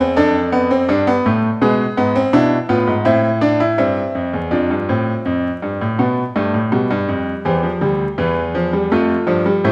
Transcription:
grand piano
Already playing: E2 E5
0.00 C4
0.16 F2 D4 A4 D5
0.52 B3
0.71 C4
0.89 G2 D4
1.07 B3
1.26 A2 A3
1.61 B2 G#3 G#4 B4
1.97 G#2 B3
2.16 C4
2.33 B2 D4 E4
2.69 A2 B3 F4
2.87 G#2
3.05 A2 C4 E4 E5
3.41 D4 D5
3.60 E4
3.78 G2 C4 E5
4.15 F2
4.34 E2
4.51 F2 D4 F4 D5
4.70 G2
4.89 A2 C4
5.25 F2
5.62 G2
5.81 A2
5.99 B2 B3
6.36 G2 A3
6.54 A2
6.72 B2 G3
6.91 G2
7.08 F2
7.45 E2 E3 G4 C5
7.63 F3
7.81 D2 G3
8.18 E2 E3 B4
8.55 F3
8.73 G3
8.91 F2 A3 F4 A4
9.27 G2 F3
9.46 G3
9.64 A2 A3 E4 C5

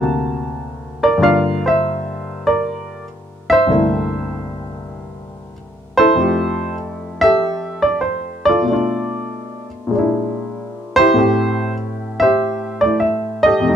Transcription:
grand piano
Already playing: D2 C3 A#3 F#4 A5
1.03 A#4 D5
1.18 G2 D3 A#3
1.23 F4 D5 F5
1.66 C5 E5
2.47 A#4 D5
3.50 C5 E5
3.67 C2 G2 D3 A3 A#3
3.71 E4
5.97 E4 A4 C5
6.15 F2 F3 A3
6.20 G4
7.21 G4 A4 E5
7.82 D5
8.01 C5
8.45 F4 A4 D5
8.62 B2
8.66 A3
8.70 D4 F4
9.87 A#2 G#3
9.95 D4 E4
10.96 E4 G4 C5
11.14 A2 A3 C4
11.19 G4
12.20 G4 C5 E5
12.81 A3 D5
12.85 E4
13.00 E5
13.43 G4 A4 D#5
13.60 F2 C3
13.64 A3
13.69 D#4 G4

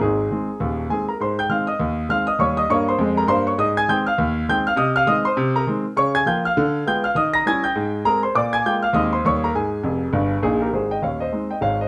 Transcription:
grand piano
0.00 G#1 G#2 C4 D#4 G#4
0.31 D#3 G#3 C4
0.60 D#1 D#2
0.89 D#3 G#3 C4 G#4 G#5
1.08 A#4 A#5
1.20 G#2 C5 C6
1.39 G5 G6
1.49 D#3 G#3 C4 F5 F6
1.67 D#5 D#6
1.80 D#2
2.09 D#3 G#3 C4 F5 F6
2.27 D#5 D#6
2.39 D#2 G3 C#5 C#6
2.57 D#5 D#6
2.69 G2 A#3 C#5 C#6
2.89 C5 C6
2.99 F2 G#3
3.17 A#4 A#5
3.27 G2 A#3 C5 C6
3.47 C#5 C#6
3.58 G#2 D#5 D#6
3.77 G#5 G#6
3.88 D#3 G#3 C4 G5 G6
4.07 F5 F6
4.18 D#2
4.49 D#3 G#3 C4 G5 G6
4.67 F5 F6
4.76 C3 D#5 D#6
4.96 F5 F6
5.07 D#3 G#3 C4 D#5 D#6
5.25 C5 C6
5.37 C3
5.56 A#4 A#5
5.67 D#3 G#3 C4
5.96 C#3 C#5 C#6
6.15 G#5 G#6
6.26 F3 A#3 F4 G5 G6
6.45 F5 F6
6.57 D3
6.86 G#3 B3 F4 G5 G6
7.04 F5 F6
7.15 D#3 D#5 D#6
7.34 A#5 A#6
7.46 G3 C#4 E4 G#5 G#6
7.64 G5 G6
7.75 G#2
8.05 G#3 C4 G#4 A#4 A#5
8.23 C5 C6
8.35 A#2 D5 D6
8.53 G#5 G#6
8.66 G#3 A#3 F4 G5 G6
8.83 F5 F6
8.93 D#2 G#3 C4 D#4 D#5 D#6
9.13 C5 C6
9.25 D#2 G3 A#3 D#4 C#5 C#6
9.44 A#4 A#5
9.54 G#2 G#4 G#5
9.83 F1 F2
10.13 G1 G2
10.42 A#1 A#2 D#4 G#4
10.61 G4 A#4
10.73 G#1 G#2 G#4 C5
10.91 D#5 G5
11.02 D#1 D#2 C#5 F5
11.20 C5 D#5
11.32 G#3 C4 D#4
11.51 D#5 G5
11.61 G#1 G#2 C#5 F5
11.81 C5 D#5

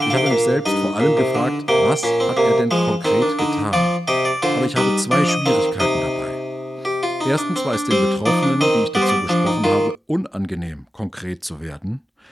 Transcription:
harpsichord
Already playing: D3 D4
0.02 G5
0.10 C3 F5
0.17 G5
0.26 F5
0.31 A#2
0.66 G2 D#4 D#5
1.00 A#2
1.17 C3
1.35 D3
1.68 C3 A#3 G5
2.03 A#2 C#4
2.20 C4
2.37 C3 A#3
2.71 F3 G#3 F5
3.05 D#3 C4
3.22 D4
3.39 D3 D#4
3.73 F3 F4 D5
4.08 C3 G4 D#5
4.25 D5
4.42 D3 F4 C5
4.76 G3 D#4 B4
5.11 F3 D4 D5
5.29 D#5
5.46 D#3 C4 F5
5.80 C3 D#4 D#5
6.85 G4
7.03 F4
7.21 D#4
7.38 D4
7.56 C4
7.73 D4
7.91 G3 C4 C5
8.26 F3 D#4 D5
8.43 D4
8.61 D#3 C4 D#5
8.95 G3 B3 D5
9.02 C5
9.09 D5
9.29 F3 D4
9.46 D#4
9.64 D#3 F4

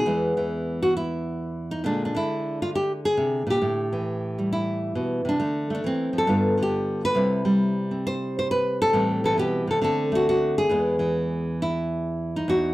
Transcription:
nylon-string guitar
Already playing: G#4
0.06 E2 E3 G#3 B3
0.37 E3
0.83 F#4
0.97 E4
1.71 D#4
1.84 A#2 D3 G#3 D4
2.05 D4
2.15 D3 E4
2.62 F4
2.75 G4
3.05 G#4
3.17 C3
3.47 A#2 G4
3.62 A2
3.93 E3
4.38 G3
4.53 E4
4.95 B2
5.25 C3 D4
5.40 D3 A3
5.70 A3
5.75 D4
5.84 E3 C4
6.13 F3
6.18 A4
6.27 G2 D3 B3 F4
6.58 D3
6.63 G4
7.05 B4
7.15 C3 G3 C4 E4
7.45 G3
7.91 C4
8.07 C5
8.39 C5
8.51 B4
8.82 A4
8.93 A2 E3 G3 C4
9.24 E3 A4
9.38 B2 G4
9.67 C3 A4
9.82 D3 A3 C4 A4
10.12 A3 F#4
10.29 F#4
10.58 G#4
10.69 E2 E3 G#3 B3
10.99 E3
11.62 E4
12.36 D#4
12.48 E2 F#4

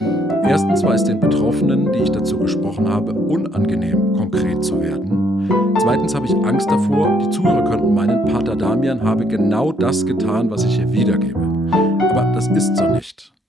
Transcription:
upright piano
Already playing: F#4 F#5
0.04 E3 F#3 C4 D4
0.30 E4 E5
0.43 G2 G5
0.48 G4
0.69 F4 F5
0.82 F3 G3 A3 B3 E5
0.87 E4
1.22 D2 D3 D4 D5
1.60 F3 G3 A3 B3
1.86 C4 C5
1.99 D2 F#3
2.39 E3 F#3 C4 D4
2.77 A1
3.15 E3 F#3 C4 D4
3.55 A1
3.92 G3 A3 C4
4.33 D2 F#3
4.71 F#3 C4 D4 E4
5.10 G2
5.49 G3 A3 B3 F4 B4 B5
5.75 A4 A5
5.89 D2
6.29 G3 A3 B3 F4
6.54 G4 G5
6.66 G#2 A#4 A#5
6.92 G#4 G#5
7.03 G#3 B3 F4 G4 G5
7.44 D2 D3 F4 F5
7.83 G#3 B3 F4
8.08 E4 E5
8.23 D2
8.61 F#3 C4 D4 E4
9.00 A1
9.38 F#3 C4 D4 E4
9.78 F#2
10.17 F#3 A3 E4
10.56 B1
10.96 G3 A3 B3 D#4
11.35 E2 E3
11.72 G3 D4 E4 A4 A5
12.00 F#4 F#5
12.12 B1
12.50 G3 D4 E4
12.78 E4 E5
12.89 B1

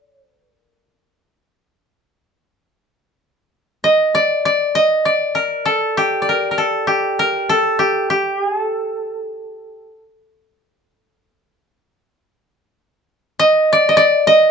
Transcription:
koto
Already playing: C#5
0.19 C5
0.42 B4
0.65 A#4
3.84 D#5
4.15 D5
4.45 D5
4.75 D#5
5.05 D5
5.35 A#4
5.66 A4
5.97 G4
6.22 D5
6.29 A#4
6.51 A#4
6.58 A4
6.87 G4
7.19 A#4
7.49 A4
7.79 G4
8.10 G4
8.41 G#4
8.61 A4
13.39 D#5
13.73 D5
13.89 D#5
13.97 D5
14.27 D#5

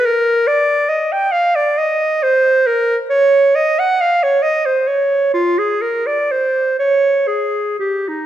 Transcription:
clarinet
0.05 A#4
0.47 D5
0.89 D#5
1.12 G5
1.32 F5
1.55 D5
1.78 D#5
2.23 C5
2.66 A#4
3.10 C#5
3.55 D#5
3.79 F#5
4.00 F5
4.23 C#5
4.42 D#5
4.66 C5
4.87 C#5
5.34 F4
5.58 G#4
5.82 A#4
6.06 D5
6.31 C5
6.79 C#5
7.27 G#4
7.79 G4
8.08 D#4

